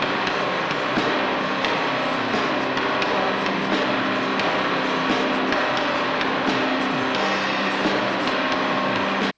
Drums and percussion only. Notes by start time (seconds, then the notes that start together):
0.02 kick, open hi-hat
0.27 kick, open hi-hat
0.71 kick, open hi-hat
0.96 snare, open hi-hat
1.40 open hi-hat
1.64 kick, open hi-hat
2.08 open hi-hat
2.33 snare, open hi-hat
2.77 kick, open hi-hat
3.02 kick, open hi-hat
3.46 kick, open hi-hat
3.71 snare, open hi-hat
4.15 open hi-hat
4.39 kick, open hi-hat
4.84 open hi-hat
5.08 snare, open hi-hat
5.52 kick, open hi-hat
5.77 kick, open hi-hat
6.21 kick, open hi-hat
6.46 snare, open hi-hat
6.90 open hi-hat
7.15 kick, crash
7.59 open hi-hat
7.83 snare, open hi-hat
8.27 kick, open hi-hat
8.52 kick, open hi-hat
8.96 kick, open hi-hat
9.21 snare, open hi-hat